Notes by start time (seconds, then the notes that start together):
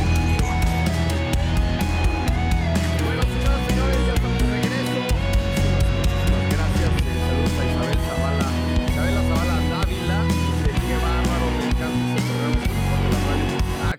Already playing: E1 E2 B2 E3 G#3 B3 G#4 G#5
0.16 ride
0.38 E1 E2 B2 E3 G#3 B3 G#4 F#5, kick, ride
0.61 E2 B2 E3 G#3 B3 D#4 G#4, kick, ride
0.85 G#4 E5, snare, ride
1.08 B2 E3 G#3 B3 D#4 G#4 C#5, ride
1.32 E1 E2 B2 E3 G#3 B3 G#4 D#5, kick, ride
1.56 G#4, kick, ride
1.79 E1 E2 B2 E3 G#3 B3 G#4 G#5, snare, ride
2.04 kick, ride
2.26 E1 E2 B2 E3 G#3 B3 G#4 F#5, kick, ride
2.50 E2 B2 E3 G#3 B3 D#4 G#4, kick, ride
2.74 G#4 E5, snare, ride
2.96 B2 E3 G#3 B3 D#4 G#4 A#4, ride
3.20 B1 B2 F#3 B3 D#4 F#4 B4, kick, ride
3.45 F#4, kick, ride
3.67 B1 B2 F#3 B3 D#4 F#4 B4, snare, ride
3.80 A#4
3.92 F#3, ride
4.15 B1 B2 F#3 B3 D#4 F#4 A#4, kick, ride
4.38 B2 F#3 B3 D#4 F#4, kick, ride
4.62 F#4 B4, snare, ride
4.86 F#3 B3 D#4 F#4, ride
5.09 F#1 F#2 C#3 E3 F#3 A#3 C#4 F#4 C#5, kick, ride
5.33 F#4, kick, ride
5.57 F#1 F#2 C#3 E3 F#3 A#3 C#4 F#4, snare, ride
5.80 E3, kick, ride
6.03 F#1 F#2 C#3 E3 F#3 A#3 C#4 F#4, kick, ride
6.27 F#2 C#3 E3 F#3 A#3 C#4 F#4, kick, ride
6.51 F#1 F#4, snare, ride
6.74 E1 C#3 E3 F#3 A#3 C#4 F#4, snare
6.87 floor tom
6.97 E1 E2 B2 E3 B3 E4 G#4 B4, kick, open hi-hat
7.01 E3
7.22 B3
7.45 E2 B2 E3 G#4, snare, open hi-hat
7.69 D#5
7.82 snare
7.92 E1 E2 B2 E3 G#4 D#5, kick, open hi-hat
8.04 E5
8.17 E2
8.40 E2 B2 E3 D#5, snare, open hi-hat
8.64 B3
8.76 kick
8.87 E1 E2 B2 E3 C#5, kick, open hi-hat
9.11 B3
9.35 E2 B2 E3 G#4 B4, snare, open hi-hat
9.48 snare
9.81 E1 E2 B2 G#4, kick, open hi-hat
9.85 E3
10.06 E2
10.28 E2 B2 E3, snare, open hi-hat
10.52 B3
10.65 kick
10.75 B1 B2 F#3 B3 D#4 F#4, kick, open hi-hat
11.23 B2 F#3 B3 F#4, snare, open hi-hat
11.30 E4
11.46 D#4 A#4
11.60 snare
11.69 B1 B2 F#3 B3 F#4 B4, kick, open hi-hat
11.94 B2 D#4
12.16 B2 F#3 B3 A#4, snare, open hi-hat
12.42 A#3
12.53 kick
12.62 F#1 F#2 C#3 E3 A#3 C#4 G#4, kick, open hi-hat
12.67 F#3 F#4
12.89 A#3
13.09 F#2 C#3 F#4, snare, open hi-hat
13.14 F#3
13.35 C#4
13.48 snare
13.58 F#1 F#2 C#3 F#3 F#4, kick, open hi-hat
13.83 G#1 C#4